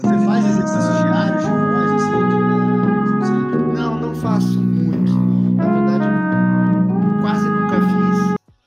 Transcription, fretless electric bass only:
X:1
M:4/4
L:1/16
Q:"Swing 16ths" 1/4=86
K:Dbmix
V:1 name="Fretless electric bass" clef=bass
D,,3 z B,,,3 z A,,,4 C,,4 | D,,3 z E,,4 C,,4 C,,4 | D,,3 z C,,4 A,,,4 G,,,4 |]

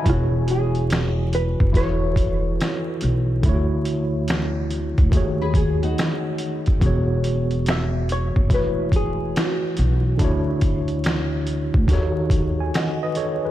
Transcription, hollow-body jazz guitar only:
X:1
M:4/4
L:1/16
Q:"Swing 16ths" 1/4=71
K:E
V:1 name="Hollow-body jazz guitar"
F2 G4 B2 c6 z2 | z16 | z4 e2 c2 B2 G2 F3 z | z16 |]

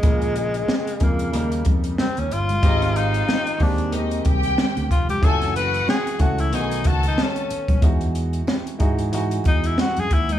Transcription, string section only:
X:1
M:4/4
L:1/8
Q:"Swing 16ths" 1/4=92
K:E
V:1 name="String section"
z8 | [Dd] [=F=f]2 z [Dd] [=G=g]2 z | [Ag] [Ff]2 z [Gg] [Aa]2 z | z8 |]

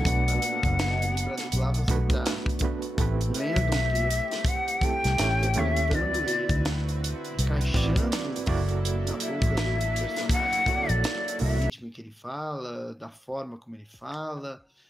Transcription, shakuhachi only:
X:1
M:4/4
L:1/16
Q:"Swing 16ths" 1/4=82
K:Ador
V:1 name="Shakuhachi"
f8- f3 z4 z | z2 e6 f2 g4 e2 | d4 z12 | z2 e6 f3 d3 e2 |]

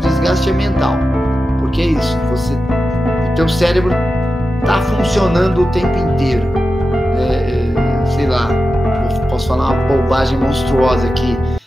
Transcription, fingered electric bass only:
X:1
M:4/4
L:1/8
Q:1/4=124
K:Am
V:1 name="Fingered electric bass" clef=bass
C,, C,, C,, C,, C,, C,, C,, _A,,, | A,,, A,,, A,,, A,,, A,,, A,,, A,,, _A,,, | A,,, A,,, A,,, A,,, A,,, A,,, A,,, E,,, | F,,, F,,, F,,, F,,, F,,, F,,, F,,, E,,, |
F,,, F,,, F,,, F,,, F,,, F,,, F,,, _E,,, | E,,, E,,, E,,, E,,, E,,, E,,, E,,, _E,,, |]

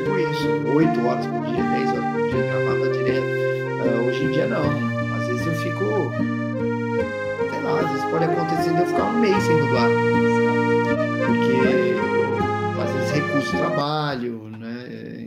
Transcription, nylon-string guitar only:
X:1
M:3/4
L:1/8
Q:1/4=79
K:Bbmix
V:1 name="Nylon-string guitar"
[D,B] D [B,DB]2 [B,DB] B, | [C,G] F [CFG]2 [CFG] C | [B,,B] D [B,DB]2 [B,DB] B, | A,, C [CEA]2 E [CEA] |
B,, B, [B,DB]2 D [B,DB] | A, C [CFA]2 F [CFA] |]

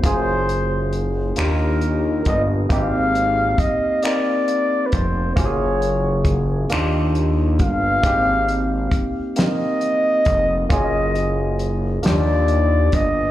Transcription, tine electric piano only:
X:1
M:6/8
L:1/8
Q:3/8=45
K:Ablyd
V:1 name="Tine electric piano"
[B,_DFA]2 z [B,=DFG]2 z | [B,CEG]2 z [B,CEB]2 z | [B,_DFGA]2 z [B,=DFG]2 z | [B,CEG]2 z [B,CEB]2 z |
[B,_DFA]2 z [B,=DFG]2 z |]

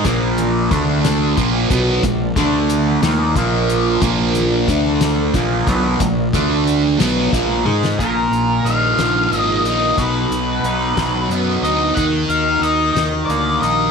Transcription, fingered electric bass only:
X:1
M:6/8
L:1/8
Q:3/8=60
K:none
V:1 name="Fingered electric bass" clef=bass
_B,,,2 D,,2 B,,, _C,, | _B,,, D,,2 _E,, B,,,2 | _B,,,2 D,,2 B,,, _C,, | _B,,, D,,2 _C,, B,,, _A,, |
_B,,, B,,, B,,, B,,, _A,,, B,,, | B,,, B,,, B,,, B,,, ^F,, D,, | _E,, E,, E,, E,, D,, _B,,, |]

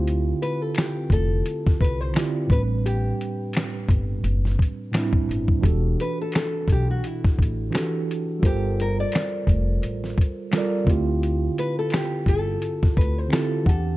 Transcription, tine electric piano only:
X:1
M:4/4
L:1/8
Q:"Swing 16ths" 1/4=86
K:Ddor
V:1 name="Tine electric piano"
[D,CEFG]2 z4 [D,CEFG] [A,,G,B,CDB]- | [A,,G,B,CDB]2 z4 [A,,G,CDE] z | [E,D^FGA]3 z3 [E,DFGA] z | [G,FA_Bc]3 z3 [G,FABd] [D,CEFG]- |
[D,CEFG]2 z4 [D,CEFG] [E,DGA^f] |]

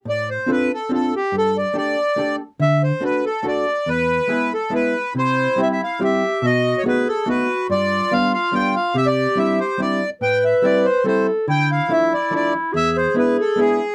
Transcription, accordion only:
X:1
M:3/4
L:1/16
Q:1/4=142
K:Ddor
V:1 name="Accordion"
d2 c2 B2 A2 A2 G2 | A2 d2 d6 z2 | e2 c2 B2 A2 d4 | B6 A2 B4 |
c4 e/2 z/2 e f2 e4 | ^d3- d/2 ^c/2 B2 A2 B4 | d4 f2 f2 g2 f2 | e d3 e2 c2 d3 z |
g2 e2 d2 c2 c2 z2 | g2 f2 e2 d2 d2 z2 | e2 c2 B2 A2 ^G4 |]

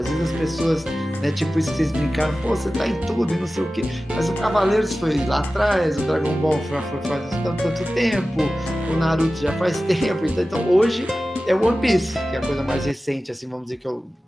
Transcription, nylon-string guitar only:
X:1
M:4/4
L:1/8
Q:1/4=112
K:F
V:1 name="Nylon-string guitar"
c2 d c3 d2 | c2 B2 A3 B- | B3 z3 G2 | A2 d2 _d3 c- |
c2 A2 G3 z | A c3 f e d c |]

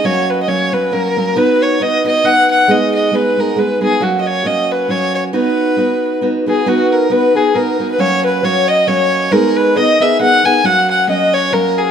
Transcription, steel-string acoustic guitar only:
X:1
M:3/4
L:1/8
Q:"Swing" 1/4=136
K:B
V:1 name="Steel-string acoustic guitar"
[F,A,CF]2 [F,A,CF] [F,A,CF] [F,A,CF] [F,A,CF] | [B,DFB]2 [B,DFB] [B,DFB] [B,DFB]2 | [G,B,DG]2 [G,B,DG] [G,B,DG] [G,B,DG] [G,B,DG] | [F,A,CF]2 [F,A,CF]2 [F,A,CF]2 |
[B,DFB]2 [B,DFB]2 [B,DFB] [B,DFB] | [B,DFB]2 [B,DFB] [B,DFB] [B,DFB] [B,DFB] | [F,A,CF]2 [F,A,CF]2 [F,A,CF]2 | [G,B,DGA]2 [B,DGA] [B,DGA] [B,DGA] [B,DGA] |
[F,A,CF]2 [F,A,CF]2 [F,A,CF]2 |]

